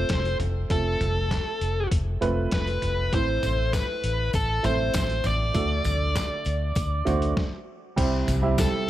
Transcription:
0.00 0.70 A3 medium
0.00 0.70 C4 medium
0.00 0.70 F4 medium
0.00 0.71 A4 medium
0.00 0.37 C5 medium
0.09 0.35 F1 loud
0.09 kick loud
0.09 snare loud
0.09 clap medium
0.09 closed hi-hat medium
0.25 closed hi-hat soft
0.40 0.65 F1 medium
0.40 closed hi-hat medium
0.40 floor tom medium
0.70 0.95 F1 loud
0.70 1.56 A3 medium
0.70 1.56 C4 medium
0.70 1.56 F4 medium
0.70 1.57 A4 medium
0.70 1.88 A4 medium
0.70 kick medium
0.70 closed hi-hat medium
1.01 1.38 F1 medium
1.01 closed hi-hat medium
1.01 floor tom medium
1.31 kick medium
1.31 snare medium
1.31 clap medium
1.31 closed hi-hat medium
1.61 1.86 F1 medium
1.61 closed hi-hat medium
1.91 2.16 F1 medium
1.91 kick medium
1.91 closed hi-hat medium
2.21 2.47 F1 medium
2.21 2.86 A3 medium
2.21 2.86 C4 medium
2.21 2.86 F4 medium
2.21 2.86 B4 loud
2.21 closed hi-hat medium
2.21 floor tom medium
2.51 2.77 F1 medium
2.51 3.14 B4 medium
2.51 kick loud
2.51 snare loud
2.51 clap medium
2.51 closed hi-hat medium
2.67 closed hi-hat soft
2.82 3.07 F1 medium
2.82 closed hi-hat medium
2.82 floor tom medium
3.12 3.38 A1 medium
3.12 4.00 A2 medium
3.12 3.98 A3 medium
3.12 3.99 C4 medium
3.12 3.99 E4 medium
3.12 3.99 A4 medium
3.12 3.73 C5 loud
3.12 kick medium
3.12 closed hi-hat medium
3.43 3.81 A1 medium
3.43 closed hi-hat medium
3.43 floor tom medium
3.43 tambourine soft
3.73 4.30 B4 medium
3.73 kick loud
3.73 snare medium
3.73 clap medium
3.73 closed hi-hat medium
3.73 tambourine medium
4.04 4.29 A1 medium
4.04 closed hi-hat medium
4.33 4.59 A1 medium
4.33 4.65 A4 medium
4.33 kick loud
4.33 closed hi-hat medium
4.33 tambourine soft
4.63 4.89 A1 medium
4.63 5.28 A3 medium
4.63 5.29 C4 medium
4.63 5.29 E4 medium
4.63 5.29 A4 medium
4.63 5.27 C5 loud
4.63 closed hi-hat medium
4.63 floor tom medium
4.63 tambourine soft
4.94 5.19 A1 loud
4.94 kick loud
4.94 snare loud
4.94 clap medium
4.94 closed hi-hat medium
4.94 tambourine medium
5.10 closed hi-hat soft
5.24 5.50 A1 medium
5.24 7.34 D5 medium
5.24 closed hi-hat medium
5.24 floor tom medium
5.24 tambourine soft
5.54 5.80 D2 medium
5.54 6.42 D3 medium
5.54 6.41 A3 medium
5.54 6.41 D4 medium
5.54 6.41 F#4 medium
5.54 6.41 A4 medium
5.54 kick medium
5.54 closed hi-hat medium
5.54 tambourine soft
5.84 6.23 D2 loud
5.84 closed hi-hat medium
5.84 floor tom medium
5.84 tambourine soft
6.15 kick medium
6.15 snare medium
6.15 clap medium
6.15 closed hi-hat medium
6.15 tambourine medium
6.45 6.71 D2 medium
6.45 closed hi-hat medium
6.45 tambourine soft
6.75 7.01 D2 medium
6.75 kick loud
6.75 closed hi-hat medium
6.75 tambourine medium
7.05 7.32 D2 medium
7.05 7.36 A3 medium
7.05 7.36 D4 medium
7.05 7.36 F#4 medium
7.05 7.37 C5 medium
7.05 closed hi-hat medium
7.05 floor tom medium
7.05 tambourine soft
7.22 closed hi-hat soft
7.37 kick loud
7.37 snare medium
7.96 8.23 C2 medium
7.96 8.84 C3 medium
7.96 8.29 G3 medium
7.96 8.29 C4 medium
7.96 8.29 E4 medium
7.96 8.29 G4 medium
7.96 8.30 C5 medium
7.96 kick loud
7.96 closed hi-hat loud
7.96 crash medium
8.28 8.65 C2 loud
8.28 closed hi-hat medium
8.28 floor tom medium
8.28 tambourine medium
8.42 8.89 G3 medium
8.42 8.89 C4 medium
8.42 8.89 E4 medium
8.42 8.89 G4 medium
8.42 8.89 E5 medium
8.58 8.87 A4 medium
8.58 kick loud
8.58 snare loud
8.58 clap medium
8.58 closed hi-hat medium
8.58 tambourine medium

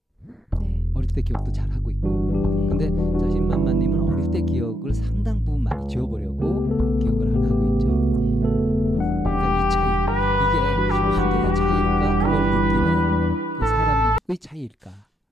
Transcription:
0.52 1.34 E1 medium
1.34 2.40 G1 medium
2.03 2.27 E3 medium
2.03 2.27 G3 medium
2.03 2.28 D4 medium
2.03 2.28 F#4 medium
2.29 2.94 E3 medium
2.29 2.95 G3 medium
2.29 2.95 D4 medium
2.34 2.96 G4 medium
2.44 2.67 F#1 medium
2.70 3.52 E1 medium
2.97 3.09 E3 medium
2.97 3.10 G3 medium
2.97 3.10 D4 medium
2.97 3.10 F#4 medium
3.12 3.48 E3 medium
3.12 3.49 G3 medium
3.12 3.50 D4 medium
3.12 3.50 F#4 medium
3.49 4.08 G1 medium
3.49 4.58 E3 medium
3.49 4.59 G3 medium
3.53 4.60 D4 medium
3.53 4.61 E4 loud
4.07 4.58 E2 medium
4.89 5.71 A1 medium
5.71 6.77 C#2 medium
6.39 6.63 C#3 medium
6.39 6.63 A3 medium
6.39 6.64 B3 medium
6.39 6.64 G4 medium
6.65 7.30 C#3 medium
6.65 7.31 A3 medium
6.69 7.32 B3 medium
6.69 7.33 A4 medium
6.79 7.03 B1 medium
7.07 7.88 A1 medium
7.33 7.45 C#3 medium
7.33 7.46 A3 medium
7.33 7.46 B3 medium
7.33 7.47 G4 medium
7.48 7.85 C#3 medium
7.48 7.85 A3 medium
7.48 7.86 B3 medium
7.48 7.86 G4 medium
7.86 8.16 C#2 medium
7.86 8.40 C#3 medium
7.86 8.40 A3 medium
7.86 8.41 B3 medium
7.86 8.41 F#4 medium
8.16 8.58 A1 loud
8.41 8.94 C#3 medium
8.41 8.94 A3 medium
8.41 8.95 B3 medium
8.41 8.95 A4 loud
8.58 9.22 E1 medium
8.94 10.71 E3 medium
8.94 10.72 G3 medium
8.94 10.73 D4 medium
9.00 10.74 F#5 medium
9.25 10.07 E1 medium
9.25 10.04 G4 loud
10.07 11.13 G1 medium
10.07 10.92 B4 loud
10.76 11.00 E3 medium
10.76 11.00 G3 medium
10.76 11.00 D4 medium
10.76 11.01 F#4 medium
10.90 11.19 G4 medium
11.01 11.66 E3 medium
11.01 11.67 G3 medium
11.05 11.68 D4 medium
11.05 11.69 G4 loud
11.16 11.39 F#1 medium
11.16 11.44 F#4 medium
11.43 12.24 E1 medium
11.43 12.27 G4 medium
11.69 11.82 E3 medium
11.69 11.82 G3 medium
11.69 11.83 D4 medium
11.69 11.83 F#4 medium
11.84 12.20 E3 medium
11.84 12.22 G3 medium
11.84 12.22 D4 medium
11.84 12.23 F#5 medium
12.22 12.81 G1 medium
12.22 13.31 E3 medium
12.22 13.32 G3 medium
12.22 13.33 D4 medium
12.26 13.34 E4 medium
12.26 13.34 B4 medium
12.80 13.31 E2 medium
13.61 14.18 A1 medium
13.61 14.18 A4 loud

